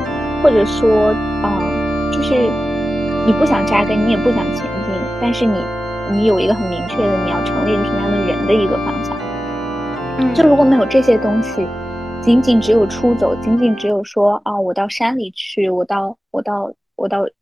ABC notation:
X:1
M:3/4
L:1/8
Q:1/4=78
K:Ddor
V:1 name="Pipe organ"
A4 d2 | d2 d2 d2 | [K:F] c4 f2 | d2 d2 d2 |
=B2 A2 G2 | F4- F G |]
V:2 name="Pipe organ" clef=bass
[D,,,D,,A,DF]6 | [F,,,F,,A,DF]6 | [K:F] [A,,,A,,A,F]6 | [B,,,B,,G,DF]6 |
[=B,,,=B,,^G,DF]2 [C,,C,F,CF]2 [C,,C,=G,CE]2 | [F,,,F,,A,C]4- [F,,,F,,A,C] z |]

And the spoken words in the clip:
或者说，嗯，就是你不想扎根，你也不想前进，但是你你有一个很明确的你要成为一个什么样的人的一个方向，嗯，就如果没有这些东西。仅仅只有出走，仅仅只有说啊，我到山里去，我到我到我到